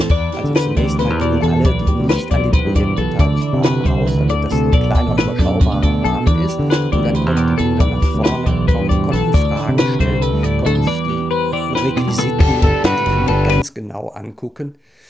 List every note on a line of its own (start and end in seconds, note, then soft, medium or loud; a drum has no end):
0.00 0.11 A4 medium
0.09 0.28 E2 medium
0.09 0.56 B4 medium
0.09 0.55 D5 medium
0.09 kick medium
0.09 crash medium
0.32 0.77 G4 medium
0.32 snare soft
0.32 closed hi-hat medium
0.44 0.71 D3 medium
0.55 0.77 B4 medium
0.55 0.99 C5 soft
0.55 snare medium
0.55 closed hi-hat medium
0.77 1.10 D2 medium
0.77 2.31 E3 medium
0.77 1.22 G4 soft
0.77 0.99 D5 medium
0.77 kick medium
0.77 closed hi-hat medium
0.99 1.21 B4 medium
0.99 1.44 C5 medium
0.99 snare soft
0.99 closed hi-hat medium
1.10 1.37 E2 medium
1.21 1.65 B2 medium
1.21 1.88 G4 medium
1.21 1.43 D5 medium
1.21 closed hi-hat medium
1.42 1.61 E2 medium
1.42 1.65 A4 medium
1.42 1.63 B4 medium
1.42 closed hi-hat medium
1.64 1.83 B1 medium
1.64 3.19 E2 medium
1.64 2.10 B4 medium
1.64 2.09 D5 medium
1.64 kick loud
1.64 closed hi-hat medium
1.87 2.32 G4 medium
1.87 kick medium
1.87 closed hi-hat medium
2.00 2.17 D2 medium
2.09 2.30 B4 medium
2.09 2.53 C5 soft
2.09 snare medium
2.09 closed hi-hat medium
2.31 2.58 B1 medium
2.31 3.83 E3 medium
2.31 2.74 G4 medium
2.31 2.53 D5 medium
2.31 kick medium
2.31 closed hi-hat medium
2.53 2.75 B4 medium
2.53 2.96 C5 medium
2.53 kick medium
2.53 closed hi-hat medium
2.65 2.92 G2 medium
2.75 3.19 B2 medium
2.75 3.17 G4 soft
2.75 2.98 D5 medium
2.75 kick medium
2.75 closed hi-hat medium
2.97 3.07 B1 medium
2.97 3.20 A4 medium
2.97 3.16 B4 medium
2.97 closed hi-hat medium
3.19 3.38 D2 medium
3.19 4.28 D3 medium
3.19 3.63 A4 medium
3.19 3.64 D5 medium
3.19 kick loud
3.19 closed hi-hat medium
3.41 3.83 E4 medium
3.41 closed hi-hat medium
3.53 3.80 C3 medium
3.63 4.73 F#4 medium
3.63 3.86 B4 medium
3.63 snare loud
3.63 closed hi-hat medium
3.84 4.17 C2 medium
3.84 4.06 G3 medium
3.84 4.70 E4 medium
3.84 4.08 C5 medium
3.84 kick medium
3.84 closed hi-hat medium
4.06 4.29 E3 medium
4.06 4.30 B4 medium
4.06 closed hi-hat medium
4.17 4.45 D2 medium
4.29 4.50 D3 medium
4.29 4.52 D5 medium
4.29 closed hi-hat medium
4.51 4.70 D2 medium
4.51 4.72 C3 medium
4.51 4.74 A4 medium
4.51 closed hi-hat medium
4.72 4.91 B1 medium
4.72 5.81 B2 medium
4.72 4.95 A4 medium
4.72 5.17 D5 medium
4.72 kick loud
4.72 closed hi-hat medium
4.95 5.18 A4 medium
4.95 kick medium
4.95 closed hi-hat medium
5.07 5.25 A1 medium
5.17 5.39 A4 medium
5.17 5.39 B4 medium
5.17 snare loud
5.17 closed hi-hat medium
5.38 5.66 F#2 medium
5.38 6.29 D4 medium
5.38 5.59 A4 medium
5.38 5.62 D5 medium
5.38 kick medium
5.38 snare soft
5.38 closed hi-hat medium
5.60 5.72 F#4 medium
5.60 5.83 B4 medium
5.60 kick medium
5.60 closed hi-hat medium
5.72 6.00 D2 medium
5.72 5.82 A4 soft
5.82 6.27 B2 medium
5.82 6.05 A4 medium
5.82 6.05 D5 medium
5.82 kick medium
5.82 closed hi-hat medium
6.04 6.14 B1 medium
6.04 6.27 A4 medium
6.04 6.26 A4 soft
6.04 closed hi-hat medium
6.26 7.79 E2 medium
6.26 6.45 E2 medium
6.26 6.70 B4 medium
6.26 6.70 D5 medium
6.26 kick medium
6.26 closed hi-hat medium
6.49 6.93 G4 medium
6.49 closed hi-hat medium
6.59 6.86 D3 medium
6.70 6.92 B4 medium
6.70 7.15 C5 soft
6.70 snare loud
6.70 closed hi-hat medium
6.92 7.26 D2 medium
6.92 8.46 E3 medium
6.92 7.36 G4 medium
6.92 7.14 D5 medium
6.92 kick medium
6.92 closed hi-hat medium
7.14 7.37 B4 medium
7.14 7.59 C5 medium
7.14 closed hi-hat medium
7.26 7.53 E2 medium
7.36 7.81 B2 medium
7.36 8.02 G4 medium
7.36 7.59 D5 medium
7.36 closed hi-hat medium
7.58 7.77 E2 medium
7.58 7.80 A4 medium
7.58 7.78 B4 medium
7.58 closed hi-hat medium
7.80 7.98 B1 medium
7.80 9.34 E2 medium
7.80 8.24 B4 medium
7.80 8.23 D5 medium
7.80 kick loud
7.80 closed hi-hat medium
8.02 8.47 G4 medium
8.02 kick medium
8.02 snare soft
8.02 closed hi-hat medium
8.15 8.32 D2 medium
8.24 8.46 B4 medium
8.24 8.67 C5 medium
8.24 snare loud
8.24 closed hi-hat medium
8.46 8.73 B1 medium
8.46 9.99 E3 medium
8.46 8.91 G4 medium
8.46 8.68 D5 medium
8.46 kick medium
8.46 closed hi-hat medium
8.68 8.89 B4 medium
8.68 9.12 C5 medium
8.68 kick loud
8.68 closed hi-hat medium
8.79 9.06 G2 medium
8.89 9.34 B2 medium
8.89 9.37 G4 medium
8.89 9.12 D5 medium
8.89 kick medium
8.89 closed hi-hat medium
9.12 9.22 B1 medium
9.12 9.34 A4 medium
9.12 9.32 B4 medium
9.12 snare soft
9.12 closed hi-hat medium
9.34 9.52 D2 medium
9.34 10.85 D3 medium
9.34 9.45 F#4 medium
9.34 9.78 D5 loud
9.34 kick loud
9.34 closed hi-hat medium
9.45 9.78 A4 medium
9.56 10.00 E4 medium
9.56 snare soft
9.56 closed hi-hat medium
9.68 9.95 C3 medium
9.78 10.21 F#4 medium
9.78 10.00 B4 medium
9.78 snare loud
9.78 closed hi-hat medium
9.99 10.34 C2 medium
9.99 11.52 G3 medium
9.99 10.43 E4 medium
9.99 10.22 C5 medium
9.99 kick medium
9.99 closed hi-hat medium
10.22 10.64 A4 medium
10.22 10.43 B4 medium
10.22 closed hi-hat medium
10.34 10.60 D2 medium
10.43 10.85 A2 medium
10.43 10.85 E4 medium
10.43 10.65 D5 medium
10.43 closed hi-hat medium
10.65 10.84 D2 medium
10.65 10.75 F#4 medium
10.65 10.88 A4 medium
10.65 closed hi-hat medium
10.75 10.87 A4 soft
10.86 12.40 E2 medium
10.86 11.31 B4 medium
10.86 11.30 D5 loud
11.10 11.52 G4 medium
11.31 11.53 B4 medium
11.31 11.74 C5 medium
11.53 12.40 E3 medium
11.53 11.95 G4 medium
11.53 11.75 D5 medium
11.75 11.97 B4 medium
11.75 12.18 C5 medium
11.75 snare medium
11.96 12.40 B2 medium
11.96 12.38 G4 medium
11.96 12.19 D5 medium
11.96 high tom medium
12.08 mid tom medium
12.18 12.39 A4 medium
12.18 12.38 B4 medium
12.18 mid tom medium
12.39 12.49 G1 loud
12.39 13.62 G2 medium
12.39 13.62 D3 loud
12.39 13.62 G3 loud
12.39 13.62 B3 loud
12.39 13.62 D4 loud
12.39 12.62 A4 loud
12.39 kick loud
12.39 crash loud
12.62 12.71 G1 loud
12.62 12.83 A4 loud
12.62 12.84 A4 medium
12.62 kick medium
12.62 ride medium
12.84 12.93 G2 loud
12.84 13.28 F#4 medium
12.84 13.25 B4 loud
12.84 snare loud
12.84 ride loud
13.06 13.24 F#1 medium
13.06 snare soft
13.06 ride medium
13.28 13.62 G1 loud
13.28 13.50 A4 medium
13.28 13.62 B4 medium
13.28 ride loud
13.49 13.62 B4 medium
13.49 snare soft
13.49 ride medium